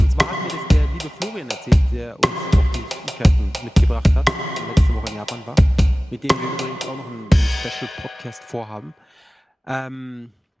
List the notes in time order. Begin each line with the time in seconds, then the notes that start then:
0.20 cross-stick, closed hi-hat
0.50 closed hi-hat
0.70 kick, closed hi-hat
1.00 closed hi-hat
1.22 closed hi-hat
1.50 closed hi-hat
1.72 kick, closed hi-hat
2.23 cross-stick, closed hi-hat
2.52 kick, closed hi-hat
2.74 closed hi-hat
2.91 closed hi-hat
3.08 closed hi-hat
3.25 kick, closed hi-hat
3.55 closed hi-hat
3.76 kick, closed hi-hat
4.05 kick, closed hi-hat
4.27 cross-stick, closed hi-hat
4.56 closed hi-hat
4.77 kick, closed hi-hat
5.07 closed hi-hat
5.28 closed hi-hat
5.57 kick, closed hi-hat
5.79 kick, closed hi-hat
6.29 cross-stick, closed hi-hat
6.59 closed hi-hat
6.81 closed hi-hat
7.32 kick, crash